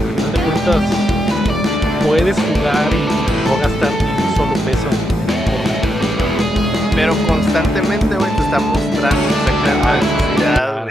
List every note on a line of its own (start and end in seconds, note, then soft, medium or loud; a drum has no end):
0.00 0.12 A2 medium
0.00 0.15 A2 medium
0.00 0.15 E3 medium
0.18 0.30 A1 medium
0.18 0.34 A2 medium
0.18 0.33 E3 medium
0.18 snare loud
0.34 0.48 E1 loud
0.34 0.51 E3 medium
0.34 0.52 G#3 medium
0.34 0.53 B3 loud
0.34 0.55 G4 medium
0.34 kick loud
0.34 open hi-hat medium
0.53 0.66 E1 medium
0.53 0.70 E3 medium
0.53 0.70 G#3 medium
0.53 0.73 G4 medium
0.53 snare loud
0.72 0.97 E1 loud
0.72 0.89 E3 medium
0.72 0.89 G#3 medium
0.72 0.92 G4 medium
0.72 kick loud
0.72 open hi-hat medium
0.90 1.07 E3 medium
0.90 1.07 G#3 medium
0.90 1.28 G4 medium
0.90 snare loud
1.09 1.21 E1 medium
1.09 1.25 E3 medium
1.09 1.26 G#3 medium
1.09 kick loud
1.09 open hi-hat medium
1.26 1.39 D2 medium
1.26 1.45 E3 medium
1.26 1.45 G#3 medium
1.26 snare loud
1.31 1.48 B4 loud
1.45 1.58 E1 medium
1.45 1.62 E3 medium
1.45 1.63 G#3 medium
1.45 2.18 D5 medium
1.45 kick loud
1.45 open hi-hat medium
1.64 1.77 D2 medium
1.64 1.81 D3 medium
1.64 1.82 A3 medium
1.64 1.82 D4 loud
1.64 snare loud
1.82 1.95 D2 loud
1.82 2.00 D3 medium
1.82 2.00 A3 medium
1.82 2.01 D4 loud
1.82 kick loud
1.82 open hi-hat medium
2.01 2.13 D2 medium
2.01 2.17 D3 medium
2.01 2.17 A3 medium
2.01 snare loud
2.18 2.31 D2 medium
2.18 2.35 D3 medium
2.18 2.36 A3 medium
2.18 kick loud
2.18 open hi-hat medium
2.37 2.50 A2 medium
2.37 2.54 D3 medium
2.37 2.54 A3 medium
2.37 2.53 B4 medium
2.37 2.54 D5 medium
2.37 snare loud
2.54 2.68 D2 medium
2.54 2.72 D3 medium
2.54 2.72 A3 medium
2.54 2.70 B4 medium
2.54 2.71 D5 medium
2.54 kick loud
2.54 open hi-hat medium
2.71 2.86 D2 medium
2.71 2.90 D3 medium
2.71 2.91 A3 medium
2.71 2.89 B4 medium
2.71 2.91 D5 medium
2.71 snare loud
2.90 3.04 D3 medium
2.90 3.08 D3 medium
2.90 3.09 A3 medium
2.90 3.06 D4 medium
2.90 3.07 B4 medium
2.90 kick loud
2.90 open hi-hat medium
3.07 3.23 D2 medium
3.07 3.27 D3 medium
3.07 3.27 A3 medium
3.07 3.26 D4 medium
3.07 3.26 B4 medium
3.07 snare loud
3.27 3.40 A1 loud
3.27 3.45 A2 medium
3.27 3.46 E3 loud
3.27 3.46 A3 loud
3.27 3.44 G4 medium
3.27 3.46 B4 medium
3.27 kick loud
3.27 crash loud
3.46 3.59 A1 medium
3.46 3.63 A2 medium
3.46 3.63 E3 medium
3.46 4.52 A4 loud
3.46 snare loud
3.64 3.89 A1 loud
3.64 3.81 A2 medium
3.64 3.81 E3 medium
3.64 kick loud
3.64 open hi-hat medium
3.83 3.99 A2 medium
3.83 4.00 E3 medium
3.83 snare loud
4.00 4.13 A1 medium
4.00 4.18 A2 medium
4.00 4.18 E3 medium
4.00 kick loud
4.00 open hi-hat medium
4.18 4.31 F#2 medium
4.18 4.36 A2 medium
4.18 4.36 E3 medium
4.18 snare loud
4.35 4.49 A1 medium
4.35 4.54 A2 medium
4.35 4.55 E3 medium
4.35 kick loud
4.35 open hi-hat medium
4.54 4.67 A1 medium
4.54 4.72 A2 medium
4.54 4.72 E3 medium
4.54 snare loud
4.73 4.86 A1 loud
4.73 4.90 A2 medium
4.73 4.89 E3 medium
4.73 4.91 A3 loud
4.73 kick loud
4.73 open hi-hat medium
4.90 5.04 A1 medium
4.90 5.08 A2 medium
4.90 5.08 E3 medium
4.90 snare loud
5.09 5.23 A1 medium
5.09 5.26 A2 medium
5.09 5.27 E3 medium
5.09 kick loud
5.09 open hi-hat medium
5.27 5.40 E2 medium
5.27 5.45 A2 medium
5.27 5.45 E3 medium
5.27 5.47 C#5 medium
5.27 5.47 E5 medium
5.27 snare loud
5.46 5.59 A1 medium
5.46 5.63 A2 medium
5.46 5.63 E3 medium
5.46 5.64 C#5 medium
5.46 5.64 E5 medium
5.46 kick loud
5.46 open hi-hat medium
5.64 5.77 A1 loud
5.64 5.81 A2 medium
5.64 5.81 E3 medium
5.64 5.82 C#5 medium
5.64 5.83 E5 medium
5.64 snare loud
5.82 5.99 A2 medium
5.82 5.96 A2 medium
5.82 5.99 E3 medium
5.82 6.00 G4 medium
5.82 6.00 B4 medium
5.82 kick loud
5.82 open hi-hat medium
6.01 6.14 A1 medium
6.01 6.18 A2 medium
6.01 6.17 E3 medium
6.01 6.18 G4 medium
6.01 6.19 B4 medium
6.01 snare loud
6.18 6.32 E1 medium
6.18 6.35 E3 loud
6.18 6.36 G#3 medium
6.18 6.37 B3 loud
6.18 6.37 G#4 medium
6.18 6.38 B4 loud
6.18 kick loud
6.18 open hi-hat medium
6.36 6.51 E1 medium
6.36 6.54 E3 medium
6.36 6.54 G#3 medium
6.36 7.45 G#4 loud
6.36 snare loud
6.55 6.81 E1 loud
6.55 6.72 E3 medium
6.55 6.72 G#3 medium
6.55 kick loud
6.55 open hi-hat medium
6.73 6.90 E3 medium
6.73 6.90 G#3 medium
6.73 snare loud
6.91 7.05 E1 loud
6.91 7.08 E3 medium
6.91 7.08 G#3 medium
6.91 kick loud
6.91 open hi-hat medium
7.10 7.23 D2 medium
7.10 7.27 E3 medium
7.10 7.27 G#3 medium
7.10 snare loud
7.28 7.47 E2 medium
7.28 7.45 E3 medium
7.28 7.45 G#3 medium
7.28 kick loud
7.28 open hi-hat medium
7.46 7.60 D2 medium
7.46 7.63 D3 medium
7.46 7.64 A3 medium
7.46 7.64 D4 loud
7.46 snare loud
7.65 7.77 D2 medium
7.65 7.82 D3 medium
7.65 7.83 A3 medium
7.65 7.83 D4 loud
7.65 kick loud
7.65 open hi-hat medium
7.84 7.96 D2 medium
7.84 8.01 D3 medium
7.84 8.00 A3 medium
7.84 snare loud
8.01 8.14 D2 medium
8.01 8.18 D3 medium
8.01 8.18 A3 medium
8.01 kick loud
8.01 open hi-hat medium
8.20 8.33 A2 medium
8.20 8.37 D3 medium
8.20 8.37 A3 medium
8.20 8.74 A5 loud
8.20 snare loud
8.38 8.50 D2 medium
8.38 8.54 D3 medium
8.38 8.55 A3 medium
8.38 kick loud
8.38 snare medium
8.56 8.68 D2 medium
8.56 8.72 D3 medium
8.56 8.73 A3 medium
8.56 snare medium
8.73 8.90 D3 medium
8.73 8.87 D3 medium
8.73 8.91 A3 medium
8.73 8.96 E5 medium
8.73 kick loud
8.73 snare medium
8.92 9.06 D2 medium
8.92 9.09 D3 medium
8.92 9.09 A3 medium
8.92 9.12 D5 loud
8.92 snare medium
9.10 9.28 D2 medium
9.10 9.29 D3 medium
9.10 9.30 F#3 loud
9.10 9.30 A3 loud
9.10 9.28 C#4 medium
9.10 9.31 D4 loud
9.10 9.31 C#5 loud
9.10 kick loud
9.10 crash loud
9.10 crash medium
9.28 9.46 D2 medium
9.28 9.47 D3 medium
9.28 9.47 F#3 medium
9.28 9.48 A3 loud
9.28 9.62 D4 medium
9.28 9.48 D4 loud
9.28 9.67 D5 loud
9.28 snare loud
9.47 9.64 D2 loud
9.47 9.64 D3 medium
9.47 9.65 F#3 loud
9.47 9.66 A3 loud
9.47 9.67 D4 loud
9.47 kick loud
9.47 crash medium
9.65 9.82 D2 loud
9.65 9.83 D3 medium
9.65 9.83 F#3 medium
9.65 9.84 A3 loud
9.65 9.85 D4 loud
9.65 9.99 F#4 medium
9.65 10.02 F#5 loud
9.65 snare loud
9.83 10.00 D2 loud
9.83 10.01 D3 medium
9.83 10.02 F#3 medium
9.83 10.02 A3 medium
9.83 10.04 D4 medium
9.83 kick loud
9.83 crash medium
10.01 10.19 D2 medium
10.01 10.18 D3 loud
10.01 10.19 F#3 loud
10.01 10.20 A3 loud
10.01 10.21 D4 loud
10.01 10.35 E4 medium
10.01 10.36 E5 loud
10.01 snare loud
10.19 10.37 D2 medium
10.19 10.37 D3 loud
10.19 10.38 F#3 medium
10.19 10.39 A3 loud
10.19 10.40 D4 loud
10.19 kick loud
10.19 crash medium
10.37 10.55 D2 medium
10.37 10.54 D3 medium
10.37 10.55 F#3 medium
10.37 10.55 A3 medium
10.37 10.54 D4 medium
10.37 10.56 D4 loud
10.37 10.57 D5 loud
10.37 snare loud
10.55 10.60 D2 loud
10.55 10.60 D3 medium
10.55 10.60 F#3 loud
10.55 10.60 A3 loud
10.55 kick loud
10.55 crash medium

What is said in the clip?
Al final de cuentas, puedes jugar y, y no gastar ni un solo peso en, en Fortnite. Pero constantemente, güey, te está mostrando, te está creando Claro, la necesidad, claro.